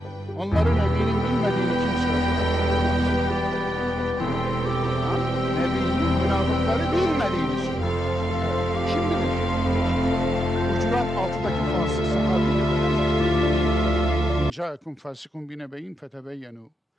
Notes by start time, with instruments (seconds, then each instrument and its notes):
Already playing: cello section G2, harp G2 D3 B3 A4, felt piano D3 B3 G4 A4 B4 G5, viola section D4, violin section B4 G5
0.05 felt piano B4
0.21 harp A4
0.28 felt piano G4
0.51 double bass section E1, felt piano E2, timpani E2, harp E2, cello section E2, french horn section G3 B3, viola section B3, violin section G4 G5, clarinet G4, oboe E5, flute B5
0.76 felt piano B4
0.84 harp B2
0.98 felt piano G4, clarinet A4
1.14 harp B3
1.23 felt piano B4
1.45 felt piano G4, clarinet B4, harp B4, oboe G5
1.70 felt piano B4
1.89 felt piano B3, clarinet B4
2.07 harp B4
2.15 felt piano B4
2.37 harp E2, felt piano B2, clarinet A4, oboe G5
2.61 felt piano B4
2.68 harp B2
2.82 clarinet G4, felt piano G4
2.98 harp B3
3.07 felt piano B4
3.28 felt piano G4, harp B4, clarinet B4, oboe D5, flute B5
3.52 felt piano B4
3.74 felt piano B3
3.89 harp B4
3.98 felt piano B4
4.18 double bass section E1, harp E2, felt piano E2, cello section E2, french horn section G3 C4, viola section C4, violin section G4 G5, clarinet A4, oboe E5, flute C6
4.43 felt piano C5
4.50 harp E3
4.65 felt piano G4, flute D6
4.80 harp C4
4.89 felt piano C5
5.11 harp G4, clarinet G4, felt piano G4, flute E6
5.34 felt piano C5
5.41 harp C4
5.57 felt piano C4
5.71 harp G4
5.80 felt piano C5
6.01 harp E2, felt piano E2, clarinet C5
6.25 felt piano G4
6.31 harp E3
6.47 felt piano C4, clarinet B4
6.62 harp C4
6.69 felt piano C5
6.92 harp G4, felt piano G4, clarinet A4, oboe E5, flute C6
7.14 felt piano C5
7.22 harp C4
7.37 felt piano C4, clarinet G4
7.52 harp G4
7.61 felt piano C5
7.82 double bass section F1, harp F2, felt piano F2, cello section F2, french horn section A3 C4, viola section C4, clarinet A4, violin section A4 F5, oboe F5, flute C6
8.06 felt piano C5
8.14 harp C3
8.29 felt piano A4, clarinet A4
8.44 harp C4
8.52 felt piano C5
8.74 felt piano F4, clarinet G4, harp A4, flute D6
8.97 felt piano C5
9.05 harp F4
9.20 felt piano C4, flute C6
9.35 harp A4
9.43 felt piano C5
9.64 harp F2, felt piano C3, clarinet F4, flute B5
9.90 felt piano C5
9.96 harp C3
10.11 felt piano A4, flute A5
10.26 harp C4
10.33 felt piano C5
10.56 felt piano F4, harp A4, oboe G5
10.78 felt piano C5
10.84 harp F4
10.99 felt piano C4, oboe F5
11.15 harp A4
11.22 felt piano C5
11.43 felt piano D2, double bass section D2, cello section D2, harp D3, french horn section F3 F4, viola section F4, violin section A4 E5, clarinet A4, oboe E5
11.67 felt piano D5
11.74 harp F3
11.89 clarinet G4, felt piano A4
12.02 harp A4
12.11 felt piano D5
12.31 harp F4, felt piano F4, oboe E5, flute B5
12.54 felt piano D5
12.61 harp D5
12.77 felt piano D4, flute C6
12.89 harp F4
12.98 felt piano D5
13.19 felt piano A2, harp D3, oboe D5, flute D6
13.43 felt piano D5
13.49 harp F3
13.64 felt piano A4, oboe E5
13.78 harp A4
13.86 felt piano D5
14.07 clarinet F4, felt piano F4, harp F4, oboe F5, flute D6
14.29 felt piano D5
14.37 harp D5